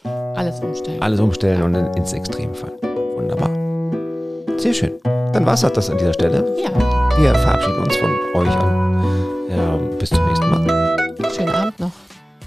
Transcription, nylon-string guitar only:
0, 0, Header, 1, 2, 480
1, 0, Start_track
1, 0, Key_signature, 2, "minor"
1, 0, Tempo, 555556
1, 51, Time_signature, 3, 2, 24, 8
1, 3890, Tempo, 567108
1, 7250, Tempo, 546448
1, 10082, End_track
2, 0, Start_track
2, 0, Title_t, "Nylon-string guitar"
2, 0, Program_c, 0, 24
2, 40, Note_on_c, 0, 47, 46
2, 523, Note_off_c, 0, 47, 0
2, 530, Note_on_c, 0, 59, 33
2, 533, Note_on_c, 0, 62, 31
2, 540, Note_on_c, 0, 66, 31
2, 925, Note_off_c, 0, 62, 0
2, 926, Note_off_c, 0, 59, 0
2, 931, Note_off_c, 0, 66, 0
2, 1011, Note_on_c, 0, 59, 28
2, 1014, Note_on_c, 0, 62, 29
2, 1021, Note_on_c, 0, 66, 35
2, 1400, Note_off_c, 0, 59, 0
2, 1403, Note_off_c, 0, 62, 0
2, 1405, Note_off_c, 0, 66, 0
2, 1496, Note_on_c, 0, 42, 49
2, 1960, Note_off_c, 0, 42, 0
2, 1976, Note_on_c, 0, 62, 34
2, 1977, Note_on_c, 0, 59, 35
2, 1981, Note_on_c, 0, 66, 38
2, 2355, Note_off_c, 0, 59, 0
2, 2355, Note_off_c, 0, 62, 0
2, 2358, Note_off_c, 0, 66, 0
2, 2438, Note_on_c, 0, 59, 34
2, 2442, Note_on_c, 0, 62, 34
2, 2450, Note_on_c, 0, 74, 53
2, 2453, Note_on_c, 0, 66, 35
2, 2557, Note_off_c, 0, 74, 0
2, 2560, Note_on_c, 0, 71, 49
2, 2823, Note_off_c, 0, 59, 0
2, 2826, Note_off_c, 0, 62, 0
2, 2832, Note_off_c, 0, 66, 0
2, 2893, Note_off_c, 0, 71, 0
2, 2912, Note_on_c, 0, 52, 55
2, 3384, Note_off_c, 0, 52, 0
2, 3387, Note_on_c, 0, 59, 35
2, 3391, Note_on_c, 0, 64, 30
2, 3395, Note_on_c, 0, 67, 39
2, 3781, Note_off_c, 0, 59, 0
2, 3783, Note_off_c, 0, 64, 0
2, 3786, Note_off_c, 0, 67, 0
2, 3863, Note_on_c, 0, 59, 39
2, 3868, Note_on_c, 0, 64, 37
2, 3872, Note_on_c, 0, 67, 41
2, 4256, Note_off_c, 0, 59, 0
2, 4259, Note_off_c, 0, 64, 0
2, 4261, Note_off_c, 0, 67, 0
2, 4352, Note_on_c, 0, 47, 64
2, 4597, Note_on_c, 0, 78, 55
2, 4817, Note_off_c, 0, 78, 0
2, 4824, Note_off_c, 0, 47, 0
2, 4830, Note_on_c, 0, 64, 35
2, 4834, Note_on_c, 0, 67, 42
2, 4837, Note_on_c, 0, 59, 40
2, 4840, Note_on_c, 0, 76, 52
2, 5079, Note_off_c, 0, 76, 0
2, 5087, Note_on_c, 0, 73, 43
2, 5228, Note_off_c, 0, 59, 0
2, 5228, Note_off_c, 0, 64, 0
2, 5229, Note_off_c, 0, 67, 0
2, 5309, Note_off_c, 0, 73, 0
2, 5314, Note_on_c, 0, 59, 41
2, 5318, Note_on_c, 0, 67, 44
2, 5320, Note_on_c, 0, 64, 36
2, 5320, Note_on_c, 0, 71, 56
2, 5711, Note_off_c, 0, 59, 0
2, 5714, Note_off_c, 0, 64, 0
2, 5714, Note_off_c, 0, 67, 0
2, 5779, Note_off_c, 0, 71, 0
2, 5792, Note_on_c, 0, 47, 60
2, 6270, Note_off_c, 0, 47, 0
2, 6291, Note_on_c, 0, 62, 32
2, 6296, Note_on_c, 0, 59, 37
2, 6297, Note_on_c, 0, 66, 42
2, 6675, Note_off_c, 0, 59, 0
2, 6675, Note_off_c, 0, 62, 0
2, 6677, Note_off_c, 0, 66, 0
2, 6757, Note_on_c, 0, 59, 34
2, 6765, Note_on_c, 0, 62, 31
2, 6773, Note_on_c, 0, 66, 43
2, 7144, Note_off_c, 0, 59, 0
2, 7149, Note_off_c, 0, 62, 0
2, 7154, Note_off_c, 0, 66, 0
2, 7242, Note_on_c, 0, 54, 67
2, 7719, Note_off_c, 0, 54, 0
2, 7737, Note_on_c, 0, 59, 42
2, 7743, Note_on_c, 0, 62, 35
2, 7744, Note_on_c, 0, 66, 42
2, 8122, Note_off_c, 0, 59, 0
2, 8125, Note_off_c, 0, 66, 0
2, 8126, Note_off_c, 0, 62, 0
2, 8206, Note_on_c, 0, 59, 45
2, 8218, Note_on_c, 0, 62, 39
2, 8220, Note_on_c, 0, 66, 47
2, 8596, Note_off_c, 0, 59, 0
2, 8603, Note_off_c, 0, 66, 0
2, 8604, Note_off_c, 0, 62, 0
2, 8691, Note_on_c, 0, 52, 65
2, 9159, Note_off_c, 0, 52, 0
2, 9166, Note_on_c, 0, 59, 45
2, 9171, Note_on_c, 0, 64, 38
2, 9172, Note_on_c, 0, 67, 41
2, 9550, Note_off_c, 0, 59, 0
2, 9553, Note_off_c, 0, 64, 0
2, 9553, Note_off_c, 0, 67, 0
2, 9633, Note_on_c, 0, 59, 35
2, 9641, Note_on_c, 0, 64, 33
2, 9642, Note_on_c, 0, 67, 48
2, 10023, Note_off_c, 0, 59, 0
2, 10027, Note_off_c, 0, 64, 0
2, 10029, Note_off_c, 0, 67, 0
2, 10082, End_track
0, 0, End_of_file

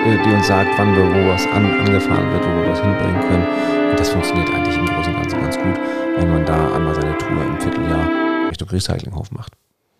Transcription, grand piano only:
0, 0, Header, 1, 2, 480
1, 0, Start_track
1, 0, Key_signature, 0, "major"
1, 0, Tempo, 940439
1, 583, Tempo, 995025
1, 1063, Time_signature, 3, 2, 24, 8
1, 1063, Tempo, 1029160
1, 2023, Tempo, 1125704
1, 3860, End_track
2, 0, Start_track
2, 0, Title_t, "Grand piano"
2, 0, Program_c, 0, 0
2, 0, Control_c, 0, 64, 127
2, 0, Note_on_c, 0, 36, 62
2, 0, Note_on_c, 0, 43, 50
2, 0, Note_on_c, 0, 64, 50
2, 53, Note_off_c, 0, 64, 0
2, 101, Note_on_c, 0, 67, 58
2, 172, Note_off_c, 0, 43, 0
2, 220, Note_on_c, 0, 69, 44
2, 291, Note_off_c, 0, 67, 0
2, 335, Note_on_c, 0, 67, 47
2, 339, Note_off_c, 0, 69, 0
2, 458, Note_on_c, 0, 43, 39
2, 531, Note_off_c, 0, 67, 0
2, 580, Note_on_c, 0, 41, 39
2, 653, Note_off_c, 0, 43, 0
2, 699, Note_on_c, 0, 43, 45
2, 700, Note_off_c, 0, 41, 0
2, 823, Note_on_c, 0, 67, 52
2, 893, Note_off_c, 0, 43, 0
2, 941, Note_on_c, 0, 43, 43
2, 1015, Note_off_c, 0, 67, 0
2, 1044, Note_off_c, 0, 36, 0
2, 1062, Note_on_c, 0, 44, 56
2, 1063, Note_off_c, 0, 43, 0
2, 1072, Control_c, 0, 64, 0
2, 1137, Control_c, 0, 64, 127
2, 1180, Note_on_c, 0, 51, 38
2, 1301, Note_on_c, 0, 63, 45
2, 1368, Note_off_c, 0, 51, 0
2, 1415, Note_on_c, 0, 51, 45
2, 1487, Note_off_c, 0, 63, 0
2, 1518, Note_off_c, 0, 44, 0
2, 1532, Note_off_c, 0, 51, 0
2, 1535, Note_on_c, 0, 41, 58
2, 1540, Control_c, 0, 64, 0
2, 1633, Control_c, 0, 64, 127
2, 1657, Note_on_c, 0, 48, 42
2, 1773, Note_on_c, 0, 62, 46
2, 1849, Note_off_c, 0, 48, 0
2, 1895, Note_on_c, 0, 48, 36
2, 1972, Note_off_c, 0, 62, 0
2, 2010, Note_off_c, 0, 41, 0
2, 2023, Note_off_c, 0, 48, 0
2, 2023, Note_on_c, 0, 43, 45
2, 2030, Control_c, 0, 64, 0
2, 2094, Control_c, 0, 64, 127
2, 2140, Note_on_c, 0, 50, 40
2, 2259, Note_on_c, 0, 65, 39
2, 2332, Note_off_c, 0, 50, 0
2, 2381, Note_on_c, 0, 50, 36
2, 2454, Note_off_c, 0, 65, 0
2, 2490, Note_off_c, 0, 43, 0
2, 2503, Note_off_c, 0, 50, 0
2, 2506, Note_on_c, 0, 36, 45
2, 2513, Control_c, 0, 64, 0
2, 2603, Control_c, 0, 64, 127
2, 2621, Note_on_c, 0, 43, 33
2, 2747, Note_on_c, 0, 64, 35
2, 2818, Note_off_c, 0, 43, 0
2, 2868, Note_on_c, 0, 43, 36
2, 2940, Note_off_c, 0, 64, 0
2, 2988, Note_on_c, 0, 67, 39
2, 3060, Note_off_c, 0, 43, 0
2, 3109, Note_on_c, 0, 69, 29
2, 3180, Note_off_c, 0, 67, 0
2, 3228, Note_off_c, 0, 69, 0
2, 3230, Note_on_c, 0, 67, 39
2, 3346, Note_on_c, 0, 43, 30
2, 3420, Note_off_c, 0, 67, 0
2, 3467, Note_on_c, 0, 41, 30
2, 3537, Note_off_c, 0, 43, 0
2, 3586, Note_off_c, 0, 41, 0
2, 3588, Note_on_c, 0, 43, 33
2, 3708, Note_on_c, 0, 67, 35
2, 3779, Note_off_c, 0, 43, 0
2, 3824, Note_on_c, 0, 43, 30
2, 3860, Note_off_c, 0, 36, 0
2, 3860, Note_off_c, 0, 43, 0
2, 3860, Note_off_c, 0, 67, 0
2, 3860, End_track
0, 0, End_of_file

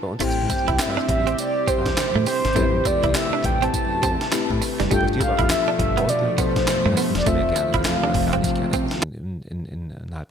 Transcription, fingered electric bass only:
0, 0, Header, 1, 2, 480
1, 0, Start_track
1, 0, Key_signature, 0, "minor"
1, 0, Tempo, 588235
1, 167, Time_signature, 4, 2, 24, 8
1, 7377, End_track
2, 0, Start_track
2, 0, Title_t, "Fingered electric bass"
2, 0, Program_c, 0, 33
2, 168, Note_on_c, 0, 33, 107
2, 367, Note_off_c, 0, 33, 0
2, 557, Note_on_c, 0, 36, 97
2, 633, Note_off_c, 0, 36, 0
2, 888, Note_on_c, 0, 33, 96
2, 1088, Note_off_c, 0, 33, 0
2, 1758, Note_on_c, 0, 45, 107
2, 1833, Note_off_c, 0, 45, 0
2, 1999, Note_on_c, 0, 32, 92
2, 2074, Note_off_c, 0, 32, 0
2, 2090, Note_on_c, 0, 33, 101
2, 2289, Note_off_c, 0, 33, 0
2, 2479, Note_on_c, 0, 36, 94
2, 2554, Note_off_c, 0, 36, 0
2, 2809, Note_on_c, 0, 33, 99
2, 3008, Note_off_c, 0, 33, 0
2, 3678, Note_on_c, 0, 45, 107
2, 3753, Note_off_c, 0, 45, 0
2, 3920, Note_on_c, 0, 30, 91
2, 3994, Note_off_c, 0, 30, 0
2, 4010, Note_on_c, 0, 31, 112
2, 4209, Note_off_c, 0, 31, 0
2, 4399, Note_on_c, 0, 33, 102
2, 4474, Note_off_c, 0, 33, 0
2, 4728, Note_on_c, 0, 31, 96
2, 4927, Note_off_c, 0, 31, 0
2, 5596, Note_on_c, 0, 43, 106
2, 5672, Note_off_c, 0, 43, 0
2, 5836, Note_on_c, 0, 28, 88
2, 5912, Note_off_c, 0, 28, 0
2, 5928, Note_on_c, 0, 29, 101
2, 6128, Note_off_c, 0, 29, 0
2, 6317, Note_on_c, 0, 31, 101
2, 6393, Note_off_c, 0, 31, 0
2, 6647, Note_on_c, 0, 29, 96
2, 6847, Note_off_c, 0, 29, 0
2, 7377, End_track
0, 0, End_of_file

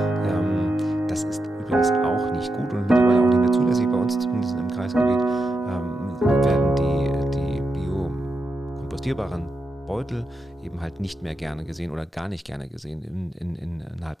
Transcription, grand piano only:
0, 0, Header, 1, 2, 480
1, 0, Start_track
1, 0, Key_signature, -5, "major"
1, 0, Tempo, 778210
1, 1302, Tempo, 809717
1, 1773, Time_signature, 4, 2, 24, 8
1, 2742, Tempo, 853485
1, 3702, Tempo, 874636
1, 6742, End_track
2, 0, Start_track
2, 0, Title_t, "Grand piano"
2, 0, Program_c, 0, 0
2, 0, Control_c, 0, 64, 127
2, 0, Note_on_c, 0, 44, 66
2, 0, Note_on_c, 0, 51, 64
2, 0, Note_on_c, 0, 60, 71
2, 0, Note_on_c, 0, 68, 63
2, 0, Note_on_c, 0, 70, 42
2, 0, Note_on_c, 0, 75, 85
2, 0, Note_on_c, 0, 78, 46
2, 317, Note_off_c, 0, 44, 0
2, 317, Note_off_c, 0, 51, 0
2, 530, Note_off_c, 0, 60, 0
2, 533, Note_off_c, 0, 68, 0
2, 536, Note_off_c, 0, 75, 0
2, 1056, Note_on_c, 0, 60, 63
2, 1063, Note_on_c, 0, 68, 55
2, 1067, Note_off_c, 0, 78, 0
2, 1067, Note_on_c, 0, 78, 60
2, 1736, Note_off_c, 0, 60, 0
2, 1739, Note_off_c, 0, 68, 0
2, 1741, Note_off_c, 0, 78, 0
2, 1766, Note_on_c, 0, 59, 64
2, 1772, Note_on_c, 0, 54, 55
2, 1772, Note_on_c, 0, 66, 58
2, 1774, Note_on_c, 0, 47, 56
2, 1776, Note_on_c, 0, 75, 66
2, 1780, Control_c, 0, 64, 0
2, 1786, Note_off_c, 0, 70, 0
2, 1871, Control_c, 0, 64, 127
2, 2471, Note_off_c, 0, 54, 0
2, 2472, Note_off_c, 0, 47, 0
2, 2688, Note_off_c, 0, 59, 0
2, 2691, Note_off_c, 0, 66, 0
2, 2693, Note_off_c, 0, 75, 0
2, 2968, Note_on_c, 0, 59, 57
2, 2975, Note_on_c, 0, 66, 51
2, 2979, Note_on_c, 0, 75, 55
2, 3659, Note_off_c, 0, 59, 0
2, 3663, Note_off_c, 0, 66, 0
2, 3665, Note_off_c, 0, 75, 0
2, 3684, Note_on_c, 0, 56, 57
2, 3701, Note_on_c, 0, 65, 48
2, 3703, Note_on_c, 0, 37, 49
2, 3706, Control_c, 0, 64, 0
2, 3722, Note_on_c, 0, 73, 59
2, 3802, Control_c, 0, 64, 127
2, 5969, Note_off_c, 0, 56, 0
2, 5986, Note_off_c, 0, 65, 0
2, 5988, Note_off_c, 0, 37, 0
2, 6006, Note_off_c, 0, 73, 0
2, 6742, End_track
0, 0, End_of_file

